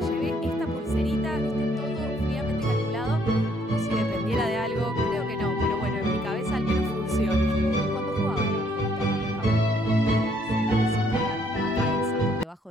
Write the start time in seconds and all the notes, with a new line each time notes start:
Already playing: E3 E4 B4
0.00 E2 E3 G#3 E4 G#4 B4
0.22 E2 E3 E4 G#4 B4
0.44 E2 E3 G#4 B4
0.65 E2 E3 G#3 E4 G#4 B4
0.87 D2 D3 F#3 A3 A4 D5
1.09 D2 F#3 A3 A4 D5
1.30 D2 F#3 F#4 D5
1.53 D2 F#3 A3 D5
1.75 D2 F#3 D4 D5 E5
1.97 D2 F#3 A3 D5
2.18 D2 F#3 F#4 D5
2.40 D2 A2 F#3 A3 D5
2.48 A3
2.53 E4
2.57 C#4 E4 C#5
2.62 A1 A2 E3 E4 A4 C#6, triangle
3.05 A1 A2 E3 G4 A4 C#6
3.26 A1 A2 E3 A4 C#6
3.48 A4
3.69 A1 A2 E3 A4 D5 C#6
3.90 A1 A2 E3 A4 C#5 C#6
4.12 A1 A2 E3 A4 C#6
4.20 G3
4.25 E4
4.29 E2 E3 B3 G4 B4 B5
4.33 E1 G4 B5
4.75 E1 E2 E3 G4 B5
4.96 E1 E2 E3 G4 A4 B5
5.18 G4
5.39 E1 E2 E3 G4 B5
5.60 E1 E2 E3 G4 B5
5.82 E1 E2 E3 G4 B5
5.86 D3
5.91 F#3
5.95 F#4
5.99 F#3 D4 F#4
6.04 D2 F#4 A4 D6
6.46 D2 F#3 F#4 D6
6.67 D2 F#3 F#4 D6
6.87 A4
7.09 D2 F#3 F#4 D5 D6
7.30 D2 F#3 F#4 C#5 D6
7.52 D2 F#3 F#4 D6
7.56 G2
7.60 B3
7.65 G4
7.69 G4 D5 D6
7.73 G1 G2 G3 G4 B4
8.15 G1 G2 G3 B4 D6
8.36 G1 G2 G3 A4 B4 D6
8.57 G4
8.78 G1 G2 G3 B4 D6
9.00 G1 G2 G3 B4 D6
9.21 G1 G2 A2 G3 B4 D6
9.29 A3
9.34 E4
9.38 C#5
9.42 A1 A2 E3 C#4 E4 A4 E5 B5 C#6
9.85 A1 A2 E3 C#4 A4 E5 C#6
10.06 A1 A2 E3 D4 A4 C#6
10.28 E4 A5
10.48 A1 A2 E3 C#4 A4 C#6
10.70 A1 A2 E3 F#4 A4 F#5 A5 C#6
10.91 A1 G2 A2 E3 A4 C#6
10.99 B3
11.04 E4
11.08 E4 B4
11.13 G1 G2 E3 B3 B4 G5 B5
11.33 E4
11.54 G1 G2 E3 G4 B4 E5 A5 B5
11.77 G1 G2 E3 B4 G5 B5
11.99 B4
12.19 G1 G2 E3 B4 B5